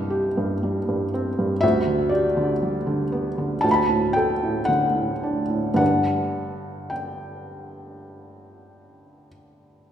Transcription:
felt piano
Already playing: C2 G2 D#5
0.10 G4
0.37 G2
0.63 G3
0.89 G2
1.14 C4
1.39 G2
1.61 D2 E5
1.87 D3
2.09 G4 D5
2.37 D3
2.62 G3
2.87 D3
3.12 B3
3.38 D3
3.61 D2 A5
3.71 A5 B5
3.89 A2
4.13 A4 G5
4.43 A2
4.65 D3 F#5
4.96 A2
5.23 D4
5.50 A2
5.74 G2 D3 D4 B4 F#5
6.90 G5

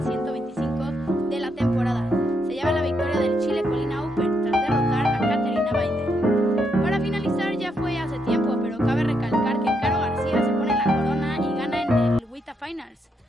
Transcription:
grand piano
0.05 A3 C4 F#4
0.57 D#2
1.07 G3 C#4 D#4 F4
1.60 A#1
2.11 G3 C#4 D#4 F4
2.63 F2 F3 D#5
2.99 C#5
3.14 G#3 D#4 F4 C5
3.50 G#4
3.65 C2
4.17 G#3 D#4 F4
4.53 G5
4.68 A#1 D3 G#5
5.05 G5
5.20 G#3 A#3 C4 D4 F5
5.56 D#5
5.71 F1 D5
6.07 F4
6.23 G#3 A#3 C4 D4 G#4
6.58 C#5
6.73 D#2 G3
7.25 F3 G3 C#4 D#4
7.77 C2
8.27 G#3 A#3 C4 E4
8.79 A#1 D3
9.31 G#3 A#3 C4 D4 A#5
9.67 G5
9.83 F1 G#5
10.18 C5
10.33 G#3 A#3 C4 D4 F5
10.70 G#5
10.85 D#2 G3 G5
11.37 F3 G3 C#4 D#4
11.73 F5
11.88 A#1 A#2 D#5

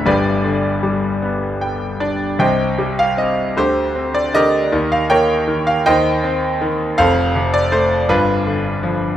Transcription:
grand piano
0.06 G1 G2 G4 B4 D5
0.44 D3
0.83 G3
1.22 B3
1.61 G5
2.00 D4 D5
2.39 C2 C3 C5 D#5 G5
2.79 G3
2.99 F5
3.17 C4 D#5
3.57 D2 D3 G4 C5
3.95 C4
4.15 D5
4.34 D3 G4 A#4 D#5
4.72 D#2 D#3
4.92 F5
5.10 A#3 A#4 C#5 G5
5.47 D#3
5.67 F5
5.86 D#2 D#3 C5 D#5 G5
6.24 C4
6.61 D#3
6.98 F1 F2 A4 C5 F5
7.35 C3
7.54 D5
7.72 A3 C5
8.09 G1 G2 D4 F4 B4
8.46 D3
8.83 F3

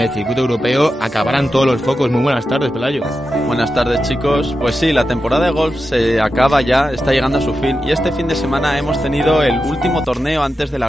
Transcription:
grand piano
Already playing: D2 A3 D4 F#4 D5 E5 F#5
0.26 E5
0.59 A3 D4 F#4
0.88 D5
1.20 E2 C#5
1.54 A3 C#4 G4
1.83 B4
2.14 A4
2.46 A3 C#4 G4
3.02 D2 D5
3.32 A3 D4 F#4 E5
3.63 F#5
3.95 B1 E5
4.29 A3 D4 F#4
4.61 D5
4.95 A1 A4
5.32 A3 D4 F#4
5.99 A1
6.32 A3 C#4 E4
6.98 D2 D5
7.32 A3 D4 F#4 E5
7.64 F#5
7.96 G2 E5
8.29 B3 D4 G4
8.58 D5
8.89 C#2 E5
9.20 B3 C#4 G4 F#5
9.50 G5
9.82 F#1 F#5

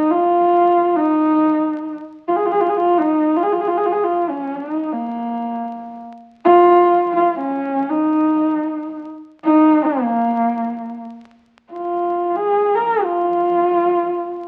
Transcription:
horsehead fiddle
Already playing: D#4
0.11 F4
0.96 D#4
2.28 F4
2.36 G#4
2.46 F4
2.52 G#4
2.61 F4
2.69 G#4
2.77 F4
2.98 D#4
3.36 F4
3.43 G#4
3.52 F4
3.61 G#4
3.67 F4
3.77 G#4
3.85 F4
3.92 G#4
4.03 F4
4.29 C#4
4.56 D#4
4.92 A#3
6.45 F4
7.16 F4
7.39 C#4
7.89 D#4
9.45 D#4
9.85 A#3
11.72 F4
12.36 G#4
12.75 A#4
13.03 F4

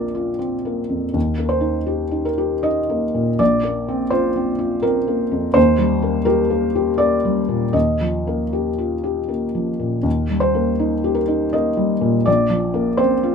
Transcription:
felt piano
Already playing: A#1 A#3 C4 F4 A#4 D5
0.15 F4
0.39 C4
0.65 A#3
0.89 F2
1.14 D#2
1.38 A#3
1.49 C5
1.61 D#4
1.86 G4
2.11 D#4
2.25 A#4
2.38 G4
2.63 D#4 D#5
2.89 A#3
3.15 A#2
3.39 A#1 D5
3.63 A#3
3.88 C4
4.10 F4 C5
4.36 C4
4.59 F4
4.82 C4 A#4
5.08 A#3
5.31 F2
5.54 D#2 C5
5.78 G3
6.02 A#3
6.25 G4 A#4
6.50 A#3
6.75 G4
6.98 A#3 D5
7.25 G3
7.49 A#2
7.73 D#2 D#5
8.01 F3
8.27 A#3
8.53 G4
8.78 F4
9.04 G4
9.28 A#3
9.55 F3
9.80 A#2
10.03 D#2
10.30 G3
10.40 C5
10.55 A#3
10.79 D#4
11.04 G4
11.14 A#4
11.28 D#4
11.53 A#3 D#5
11.77 G3
12.01 A#2
12.26 A#1 D5
12.50 F3
12.74 A#3
12.97 C4 C5
13.23 F4

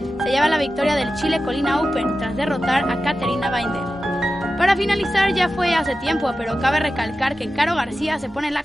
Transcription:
grand piano
Already playing: D2 F5 F6
0.00 G3 B3 G4
0.20 G5 G6
0.41 G3 B3 G4 F5 F6
0.81 C2 D#5 D#6
1.01 G#5 G#6
1.22 D#3 C4 G4 G5 G6
1.64 D#3 C4 G4 F5 F6
1.83 D#5 D#6
2.03 C2 D#5 D#6
2.44 F3 C4 A4
2.62 F5 F6
2.82 F3 C4 A4 D#5 D#6
3.23 A#1 C#5 C#6
3.43 G5 G6
3.63 F3 C#4 G#4 F5 F6
4.03 F3 C#4 G#4 G#5 G#6
4.22 A#5 A#6
4.42 C#2 F5 F6
4.83 F3 A#3 A#4
5.03 G#5 G#6
5.25 F3 A#3 A#4 G5 G6
5.66 D2 F5 F6
5.86 A#5 A#6
6.07 G#3 A#3 A#4 G5 G6
6.27 F5 F6
6.50 D#2 G3 C#4 A#4 D#5 D#6
6.72 G5 G6
6.96 G#2 G#5 G#6
7.44 G#3 C4 G#4
7.91 G#3 C4 G#4
8.36 G#2

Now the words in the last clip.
se lleva la victoria del Chile Colina Open tras derrotar a Caterina Weindel. Para finalizar ya fue hace tiempo, pero cabe recalcar que Caro García se pone la